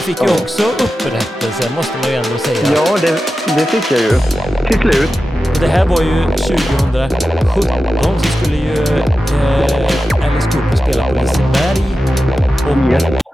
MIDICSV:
0, 0, Header, 1, 10, 480
1, 0, Start_track
1, 0, Key_signature, 1, "minor"
1, 0, Tempo, 413793
1, 918, Time_signature, 4, 2, 24, 8
1, 15325, End_track
2, 0, Start_track
2, 0, Title_t, "Grand piano"
2, 0, Program_c, 0, 0
2, 197, Note_on_c, 0, 71, 92
2, 823, Note_off_c, 0, 71, 0
2, 917, Note_on_c, 0, 72, 101
2, 1543, Note_off_c, 0, 72, 0
2, 2358, Note_on_c, 0, 69, 91
2, 2722, Note_off_c, 0, 69, 0
2, 2838, Note_on_c, 0, 71, 99
2, 3464, Note_off_c, 0, 71, 0
2, 3556, Note_on_c, 0, 75, 89
2, 3921, Note_off_c, 0, 75, 0
2, 4038, Note_on_c, 0, 78, 91
2, 4663, Note_off_c, 0, 78, 0
2, 15325, End_track
3, 0, Start_track
3, 0, Title_t, "Supersaw synth"
3, 0, Program_c, 1, 81
3, 0, Note_on_c, 1, 47, 87
3, 0, Note_on_c, 1, 55, 82
3, 0, Note_on_c, 1, 64, 81
3, 0, Note_on_c, 1, 78, 99
3, 871, Note_off_c, 1, 47, 0
3, 871, Note_off_c, 1, 78, 0
3, 880, Note_off_c, 1, 55, 0
3, 917, Note_on_c, 1, 55, 82
3, 918, Note_on_c, 1, 48, 87
3, 918, Note_on_c, 1, 67, 96
3, 2791, Note_off_c, 1, 64, 0
3, 2818, Note_off_c, 1, 48, 0
3, 2818, Note_off_c, 1, 55, 0
3, 2818, Note_off_c, 1, 67, 0
3, 2837, Note_on_c, 1, 47, 88
3, 2837, Note_on_c, 1, 54, 81
3, 2837, Note_on_c, 1, 63, 81
3, 2837, Note_on_c, 1, 66, 94
3, 4263, Note_off_c, 1, 47, 0
3, 4263, Note_off_c, 1, 54, 0
3, 4263, Note_off_c, 1, 63, 0
3, 4263, Note_off_c, 1, 66, 0
3, 4757, Note_on_c, 1, 52, 88
3, 4758, Note_on_c, 1, 59, 83
3, 4758, Note_on_c, 1, 67, 85
3, 4758, Note_on_c, 1, 71, 99
3, 8559, Note_off_c, 1, 59, 0
3, 8559, Note_off_c, 1, 67, 0
3, 8560, Note_off_c, 1, 71, 0
3, 8599, Note_on_c, 1, 60, 82
3, 8599, Note_on_c, 1, 69, 80
3, 8600, Note_on_c, 1, 72, 96
3, 12391, Note_off_c, 1, 52, 0
3, 12400, Note_off_c, 1, 60, 0
3, 12400, Note_off_c, 1, 69, 0
3, 12439, Note_on_c, 1, 52, 91
3, 12439, Note_on_c, 1, 60, 82
3, 12439, Note_on_c, 1, 67, 83
3, 15325, Note_off_c, 1, 52, 0
3, 15325, Note_off_c, 1, 60, 0
3, 15325, Note_off_c, 1, 67, 0
3, 15325, Note_off_c, 1, 72, 0
3, 15325, End_track
4, 0, Start_track
4, 0, Title_t, "Wobble bass"
4, 0, Program_c, 2, 39
4, 4757, Note_on_c, 2, 28, 101
4, 4978, Note_off_c, 2, 28, 0
4, 4997, Note_on_c, 2, 30, 100
4, 5218, Note_off_c, 2, 30, 0
4, 5237, Note_on_c, 2, 28, 99
4, 5459, Note_off_c, 2, 28, 0
4, 6559, Note_on_c, 2, 40, 96
4, 6780, Note_off_c, 2, 40, 0
4, 7280, Note_on_c, 2, 31, 97
4, 7500, Note_off_c, 2, 31, 0
4, 7519, Note_on_c, 2, 28, 98
4, 7740, Note_off_c, 2, 28, 0
4, 8239, Note_on_c, 2, 35, 100
4, 8338, Note_off_c, 2, 35, 0
4, 8357, Note_on_c, 2, 40, 101
4, 8578, Note_off_c, 2, 40, 0
4, 8597, Note_on_c, 2, 33, 99
4, 8819, Note_off_c, 2, 33, 0
4, 8837, Note_on_c, 2, 35, 97
4, 9058, Note_off_c, 2, 35, 0
4, 9077, Note_on_c, 2, 33, 98
4, 9298, Note_off_c, 2, 33, 0
4, 10400, Note_on_c, 2, 33, 99
4, 10620, Note_off_c, 2, 33, 0
4, 11120, Note_on_c, 2, 36, 100
4, 11341, Note_off_c, 2, 36, 0
4, 11359, Note_on_c, 2, 33, 97
4, 11820, Note_off_c, 2, 33, 0
4, 12438, Note_on_c, 2, 36, 108
4, 12659, Note_off_c, 2, 36, 0
4, 12677, Note_on_c, 2, 36, 101
4, 12899, Note_off_c, 2, 36, 0
4, 12918, Note_on_c, 2, 36, 100
4, 13139, Note_off_c, 2, 36, 0
4, 14240, Note_on_c, 2, 36, 100
4, 14460, Note_off_c, 2, 36, 0
4, 14960, Note_on_c, 2, 40, 97
4, 15180, Note_off_c, 2, 40, 0
4, 15201, Note_on_c, 2, 36, 98
4, 15325, Note_off_c, 2, 36, 0
4, 15325, End_track
5, 0, Start_track
5, 0, Title_t, "Detuned saw bass"
5, 0, Program_c, 3, 39
5, 5477, Note_on_c, 3, 28, 93
5, 6178, Note_off_c, 3, 28, 0
5, 6197, Note_on_c, 3, 28, 93
5, 6540, Note_off_c, 3, 28, 0
5, 6799, Note_on_c, 3, 28, 92
5, 7260, Note_off_c, 3, 28, 0
5, 7760, Note_on_c, 3, 35, 96
5, 7980, Note_off_c, 3, 35, 0
5, 9317, Note_on_c, 3, 33, 99
5, 10018, Note_off_c, 3, 33, 0
5, 10038, Note_on_c, 3, 33, 93
5, 10380, Note_off_c, 3, 33, 0
5, 10640, Note_on_c, 3, 33, 96
5, 11101, Note_off_c, 3, 33, 0
5, 11840, Note_on_c, 3, 33, 94
5, 12419, Note_off_c, 3, 33, 0
5, 13157, Note_on_c, 3, 36, 91
5, 13859, Note_off_c, 3, 36, 0
5, 13877, Note_on_c, 3, 36, 97
5, 14220, Note_off_c, 3, 36, 0
5, 14480, Note_on_c, 3, 36, 101
5, 14941, Note_off_c, 3, 36, 0
5, 15325, End_track
6, 0, Start_track
6, 0, Title_t, "Impact"
6, 0, Program_c, 4, 103
6, 4757, Note_on_c, 4, 60, 72
6, 6677, Note_off_c, 4, 60, 0
6, 15325, End_track
7, 0, Start_track
7, 0, Title_t, "Riser"
7, 0, Program_c, 5, 103
7, 0, Note_on_c, 5, 60, 75
7, 4277, Note_off_c, 5, 60, 0
7, 15325, End_track
8, 0, Start_track
8, 0, Title_t, "Swell"
8, 0, Program_c, 6, 103
8, 3797, Note_on_c, 6, 60, 78
8, 4757, Note_off_c, 6, 60, 0
8, 15325, End_track
9, 0, Start_track
9, 0, Title_t, "Zap"
9, 0, Program_c, 7, 103
9, 11717, Note_on_c, 7, 60, 61
9, 11840, Note_off_c, 7, 60, 0
9, 15325, End_track
10, 0, Start_track
10, 0, Title_t, "Drums"
10, 197, Note_on_c, 9, 42, 53
10, 313, Note_off_c, 9, 42, 0
10, 319, Note_on_c, 9, 38, 60
10, 435, Note_off_c, 9, 38, 0
10, 437, Note_on_c, 9, 36, 95
10, 437, Note_on_c, 9, 42, 80
10, 553, Note_off_c, 9, 36, 0
10, 553, Note_off_c, 9, 42, 0
10, 677, Note_on_c, 9, 38, 75
10, 677, Note_on_c, 9, 42, 52
10, 793, Note_off_c, 9, 38, 0
10, 793, Note_off_c, 9, 42, 0
10, 917, Note_on_c, 9, 36, 105
10, 917, Note_on_c, 9, 38, 76
10, 917, Note_on_c, 9, 42, 85
10, 1033, Note_off_c, 9, 36, 0
10, 1033, Note_off_c, 9, 38, 0
10, 1033, Note_off_c, 9, 42, 0
10, 1157, Note_on_c, 9, 38, 78
10, 1157, Note_on_c, 9, 42, 56
10, 1273, Note_off_c, 9, 38, 0
10, 1273, Note_off_c, 9, 42, 0
10, 1397, Note_on_c, 9, 36, 104
10, 1397, Note_on_c, 9, 38, 82
10, 1397, Note_on_c, 9, 42, 87
10, 1513, Note_off_c, 9, 36, 0
10, 1513, Note_off_c, 9, 38, 0
10, 1513, Note_off_c, 9, 42, 0
10, 1637, Note_on_c, 9, 38, 81
10, 1637, Note_on_c, 9, 42, 57
10, 1753, Note_off_c, 9, 38, 0
10, 1753, Note_off_c, 9, 42, 0
10, 1877, Note_on_c, 9, 36, 97
10, 1877, Note_on_c, 9, 38, 89
10, 1877, Note_on_c, 9, 42, 85
10, 1993, Note_off_c, 9, 36, 0
10, 1993, Note_off_c, 9, 38, 0
10, 1993, Note_off_c, 9, 42, 0
10, 2117, Note_on_c, 9, 38, 86
10, 2117, Note_on_c, 9, 42, 55
10, 2233, Note_off_c, 9, 38, 0
10, 2233, Note_off_c, 9, 42, 0
10, 2357, Note_on_c, 9, 36, 95
10, 2357, Note_on_c, 9, 38, 86
10, 2357, Note_on_c, 9, 42, 81
10, 2473, Note_off_c, 9, 36, 0
10, 2473, Note_off_c, 9, 38, 0
10, 2473, Note_off_c, 9, 42, 0
10, 2597, Note_on_c, 9, 38, 90
10, 2597, Note_on_c, 9, 42, 52
10, 2713, Note_off_c, 9, 38, 0
10, 2713, Note_off_c, 9, 42, 0
10, 2836, Note_on_c, 9, 38, 94
10, 2836, Note_on_c, 9, 42, 82
10, 2837, Note_on_c, 9, 36, 102
10, 2952, Note_off_c, 9, 38, 0
10, 2952, Note_off_c, 9, 42, 0
10, 2953, Note_off_c, 9, 36, 0
10, 2959, Note_on_c, 9, 38, 82
10, 3075, Note_off_c, 9, 38, 0
10, 3077, Note_on_c, 9, 38, 98
10, 3077, Note_on_c, 9, 42, 58
10, 3193, Note_off_c, 9, 38, 0
10, 3193, Note_off_c, 9, 42, 0
10, 3199, Note_on_c, 9, 38, 90
10, 3315, Note_off_c, 9, 38, 0
10, 3317, Note_on_c, 9, 36, 102
10, 3317, Note_on_c, 9, 38, 102
10, 3317, Note_on_c, 9, 42, 84
10, 3433, Note_off_c, 9, 36, 0
10, 3433, Note_off_c, 9, 38, 0
10, 3433, Note_off_c, 9, 42, 0
10, 3439, Note_on_c, 9, 38, 84
10, 3555, Note_off_c, 9, 38, 0
10, 3556, Note_on_c, 9, 38, 106
10, 3556, Note_on_c, 9, 42, 54
10, 3672, Note_off_c, 9, 38, 0
10, 3672, Note_off_c, 9, 42, 0
10, 3679, Note_on_c, 9, 38, 88
10, 3795, Note_off_c, 9, 38, 0
10, 3796, Note_on_c, 9, 38, 107
10, 3796, Note_on_c, 9, 42, 87
10, 3797, Note_on_c, 9, 36, 97
10, 3912, Note_off_c, 9, 38, 0
10, 3912, Note_off_c, 9, 42, 0
10, 3913, Note_off_c, 9, 36, 0
10, 3918, Note_on_c, 9, 38, 90
10, 4034, Note_off_c, 9, 38, 0
10, 4036, Note_on_c, 9, 38, 104
10, 4036, Note_on_c, 9, 42, 58
10, 4152, Note_off_c, 9, 38, 0
10, 4152, Note_off_c, 9, 42, 0
10, 4158, Note_on_c, 9, 38, 95
10, 4274, Note_off_c, 9, 38, 0
10, 4276, Note_on_c, 9, 38, 72
10, 4392, Note_off_c, 9, 38, 0
10, 4436, Note_on_c, 9, 38, 88
10, 4552, Note_off_c, 9, 38, 0
10, 4596, Note_on_c, 9, 38, 100
10, 4712, Note_off_c, 9, 38, 0
10, 4756, Note_on_c, 9, 49, 105
10, 4757, Note_on_c, 9, 36, 122
10, 4872, Note_off_c, 9, 49, 0
10, 4873, Note_off_c, 9, 36, 0
10, 4997, Note_on_c, 9, 42, 84
10, 5113, Note_off_c, 9, 42, 0
10, 5477, Note_on_c, 9, 42, 85
10, 5593, Note_off_c, 9, 42, 0
10, 5717, Note_on_c, 9, 38, 127
10, 5717, Note_on_c, 9, 39, 98
10, 5833, Note_off_c, 9, 38, 0
10, 5833, Note_off_c, 9, 39, 0
10, 5957, Note_on_c, 9, 36, 61
10, 5957, Note_on_c, 9, 42, 84
10, 6073, Note_off_c, 9, 36, 0
10, 6073, Note_off_c, 9, 42, 0
10, 6319, Note_on_c, 9, 42, 39
10, 6435, Note_off_c, 9, 42, 0
10, 6436, Note_on_c, 9, 42, 83
10, 6552, Note_off_c, 9, 42, 0
10, 6677, Note_on_c, 9, 36, 127
10, 6793, Note_off_c, 9, 36, 0
10, 6917, Note_on_c, 9, 42, 83
10, 7033, Note_off_c, 9, 42, 0
10, 7396, Note_on_c, 9, 42, 83
10, 7512, Note_off_c, 9, 42, 0
10, 7636, Note_on_c, 9, 38, 127
10, 7636, Note_on_c, 9, 39, 97
10, 7752, Note_off_c, 9, 38, 0
10, 7752, Note_off_c, 9, 39, 0
10, 7876, Note_on_c, 9, 42, 81
10, 7877, Note_on_c, 9, 36, 112
10, 7992, Note_off_c, 9, 42, 0
10, 7993, Note_off_c, 9, 36, 0
10, 8239, Note_on_c, 9, 42, 37
10, 8355, Note_off_c, 9, 42, 0
10, 8357, Note_on_c, 9, 42, 85
10, 8473, Note_off_c, 9, 42, 0
10, 8597, Note_on_c, 9, 36, 127
10, 8713, Note_off_c, 9, 36, 0
10, 8837, Note_on_c, 9, 42, 77
10, 8953, Note_off_c, 9, 42, 0
10, 9317, Note_on_c, 9, 42, 79
10, 9433, Note_off_c, 9, 42, 0
10, 9557, Note_on_c, 9, 38, 127
10, 9557, Note_on_c, 9, 39, 93
10, 9673, Note_off_c, 9, 38, 0
10, 9673, Note_off_c, 9, 39, 0
10, 9797, Note_on_c, 9, 36, 66
10, 9797, Note_on_c, 9, 42, 78
10, 9913, Note_off_c, 9, 36, 0
10, 9913, Note_off_c, 9, 42, 0
10, 10160, Note_on_c, 9, 42, 37
10, 10276, Note_off_c, 9, 42, 0
10, 10277, Note_on_c, 9, 42, 77
10, 10393, Note_off_c, 9, 42, 0
10, 10517, Note_on_c, 9, 36, 125
10, 10633, Note_off_c, 9, 36, 0
10, 10758, Note_on_c, 9, 42, 78
10, 10874, Note_off_c, 9, 42, 0
10, 11237, Note_on_c, 9, 42, 79
10, 11353, Note_off_c, 9, 42, 0
10, 11477, Note_on_c, 9, 38, 127
10, 11477, Note_on_c, 9, 39, 91
10, 11593, Note_off_c, 9, 38, 0
10, 11593, Note_off_c, 9, 39, 0
10, 11717, Note_on_c, 9, 42, 78
10, 11718, Note_on_c, 9, 36, 117
10, 11833, Note_off_c, 9, 42, 0
10, 11834, Note_off_c, 9, 36, 0
10, 12079, Note_on_c, 9, 42, 36
10, 12195, Note_off_c, 9, 42, 0
10, 12197, Note_on_c, 9, 42, 77
10, 12313, Note_off_c, 9, 42, 0
10, 12438, Note_on_c, 9, 36, 124
10, 12554, Note_off_c, 9, 36, 0
10, 12677, Note_on_c, 9, 42, 80
10, 12793, Note_off_c, 9, 42, 0
10, 13157, Note_on_c, 9, 42, 79
10, 13273, Note_off_c, 9, 42, 0
10, 13397, Note_on_c, 9, 38, 127
10, 13397, Note_on_c, 9, 39, 91
10, 13513, Note_off_c, 9, 38, 0
10, 13513, Note_off_c, 9, 39, 0
10, 13637, Note_on_c, 9, 42, 76
10, 13638, Note_on_c, 9, 36, 61
10, 13753, Note_off_c, 9, 42, 0
10, 13754, Note_off_c, 9, 36, 0
10, 14000, Note_on_c, 9, 42, 37
10, 14116, Note_off_c, 9, 42, 0
10, 14117, Note_on_c, 9, 42, 78
10, 14233, Note_off_c, 9, 42, 0
10, 14358, Note_on_c, 9, 36, 119
10, 14474, Note_off_c, 9, 36, 0
10, 14597, Note_on_c, 9, 42, 84
10, 14713, Note_off_c, 9, 42, 0
10, 15077, Note_on_c, 9, 42, 82
10, 15193, Note_off_c, 9, 42, 0
10, 15325, End_track
0, 0, End_of_file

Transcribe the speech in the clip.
fick ju Ja. också upprättelse måste man ju ändå säga. Ja, det, det fick jag ju. Till slut. Och det här var ju 2017 så skulle ju eh, Alice Cooper spela på Liseberg. Och, Yes.